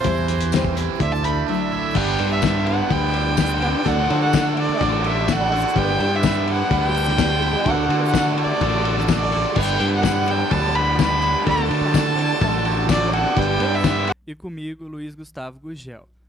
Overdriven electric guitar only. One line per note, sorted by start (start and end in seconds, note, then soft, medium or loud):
0.05 0.28 E3 medium
0.29 1.00 E3 medium
0.53 1.00 C4 medium
0.75 1.00 E4 medium
0.99 1.95 D3 medium
1.23 1.95 A3 medium
1.47 1.94 D4 medium
1.72 1.95 E4 medium
1.94 2.40 G3 loud
1.94 2.19 B3 loud
1.94 2.20 D4 loud
1.94 2.18 B4 loud
2.19 2.42 B3 medium
2.19 2.42 D4 medium
2.19 2.42 B4 medium
2.41 2.89 G3 medium
2.41 2.90 B3 medium
2.41 2.90 D4 medium
2.41 2.91 B4 medium
2.90 3.35 G3 loud
2.90 3.13 B3 loud
2.90 3.15 D4 loud
2.90 3.12 B4 loud
3.13 3.37 B3 medium
3.13 3.37 D4 medium
3.13 3.38 B4 medium
3.37 3.84 G3 medium
3.37 3.62 B3 medium
3.37 3.63 D4 medium
3.37 3.61 B4 medium
3.62 3.85 B3 medium
3.62 3.85 D4 medium
3.62 3.84 B4 medium
3.85 4.31 D3 medium
3.85 4.11 D4 medium
3.85 4.09 F#4 loud
3.85 4.08 A4 loud
4.09 4.33 D4 medium
4.09 4.33 F#4 medium
4.09 4.34 A4 medium
4.33 4.80 D3 medium
4.33 4.81 D4 medium
4.33 4.81 F#4 medium
4.33 4.82 A4 medium
4.81 5.27 D3 medium
4.81 5.07 D4 loud
4.81 5.05 F#4 loud
4.81 5.04 A4 loud
5.05 5.29 D4 medium
5.05 5.29 F#4 medium
5.05 5.30 A4 medium
5.29 5.75 D3 medium
5.29 5.53 D4 medium
5.29 5.52 F#4 medium
5.29 5.51 A4 medium
5.52 5.77 D4 medium
5.52 5.75 F#4 medium
5.52 5.74 A4 medium
5.76 6.22 G3 medium
5.76 6.00 B3 medium
5.76 6.02 D4 loud
5.76 5.99 B4 loud
6.00 6.24 B3 medium
6.00 6.24 D4 medium
6.00 6.24 B4 medium
6.23 6.69 G3 medium
6.23 6.71 B3 medium
6.23 6.71 D4 medium
6.23 6.71 B4 medium
6.71 7.17 G3 medium
6.71 6.95 B3 loud
6.71 6.97 D4 loud
6.71 6.94 B4 loud
6.95 7.19 B3 medium
6.95 7.19 D4 medium
6.95 7.19 B4 medium
7.19 7.65 G3 medium
7.19 7.42 B3 medium
7.19 7.44 D4 medium
7.19 7.42 B4 medium
7.43 7.65 B3 medium
7.43 7.67 D4 medium
7.43 7.65 B4 medium
7.67 8.14 D3 medium
7.67 7.92 D4 medium
7.67 7.91 F#4 medium
7.67 7.89 A4 loud
7.91 8.15 D4 medium
7.91 8.15 F#4 medium
7.91 8.16 A4 medium
8.15 8.60 D3 medium
8.15 8.62 D4 medium
8.15 8.61 F#4 medium
8.15 8.62 A4 medium
8.61 9.08 D3 loud
8.61 8.87 D4 loud
8.61 8.85 F#4 loud
8.61 8.84 A4 loud
8.85 9.09 D4 medium
8.85 9.09 F#4 medium
8.85 9.09 A4 medium
9.09 9.55 D3 medium
9.09 9.34 D4 medium
9.09 9.32 F#4 medium
9.09 9.31 A4 medium
9.32 9.56 D4 medium
9.32 9.56 F#4 medium
9.32 9.55 A4 medium
9.56 10.02 G3 loud
9.56 9.80 B3 loud
9.56 9.81 D4 medium
9.56 9.79 B4 loud
9.80 10.03 B3 medium
9.80 10.04 D4 medium
9.80 10.04 B4 medium
10.03 10.49 G3 medium
10.03 10.51 B3 medium
10.03 10.51 D4 medium
10.03 10.51 B4 medium
10.51 10.97 G3 medium
10.51 10.75 B3 loud
10.51 10.76 D4 medium
10.51 10.74 B4 loud
10.75 10.98 B3 medium
10.75 10.98 D4 medium
10.75 10.98 B4 medium
10.98 11.45 G3 medium
10.98 11.22 B3 medium
10.98 11.23 D4 medium
10.98 11.21 B4 medium
11.22 11.45 B3 medium
11.22 11.46 D4 medium
11.22 11.45 B4 medium
11.46 11.92 D3 loud
11.46 11.71 D4 loud
11.46 11.69 F#4 loud
11.46 11.68 A4 loud
11.69 11.93 D4 medium
11.69 11.93 F#4 medium
11.69 11.94 A4 medium
11.93 12.40 D3 medium
11.93 12.41 D4 medium
11.93 12.41 F#4 medium
11.93 12.42 A4 medium
12.41 12.87 D3 medium
12.41 12.67 D4 loud
12.41 12.65 F#4 loud
12.41 12.64 A4 loud
12.65 12.89 D4 medium
12.65 12.88 F#4 medium
12.65 12.89 A4 medium
12.89 13.35 D3 medium
12.89 13.13 D4 medium
12.89 13.12 F#4 medium
12.89 13.11 A4 medium
13.12 13.36 D4 medium
13.12 13.35 F#4 medium
13.12 13.35 A4 medium
13.35 13.83 G3 medium
13.35 13.59 B3 loud
13.35 13.61 D4 medium
13.35 13.59 B4 loud
13.59 13.84 B3 medium
13.59 13.84 D4 medium
13.59 13.84 B4 medium
13.83 14.12 G3 medium
13.83 14.12 B3 medium
13.83 14.12 D4 medium
13.83 14.12 B4 medium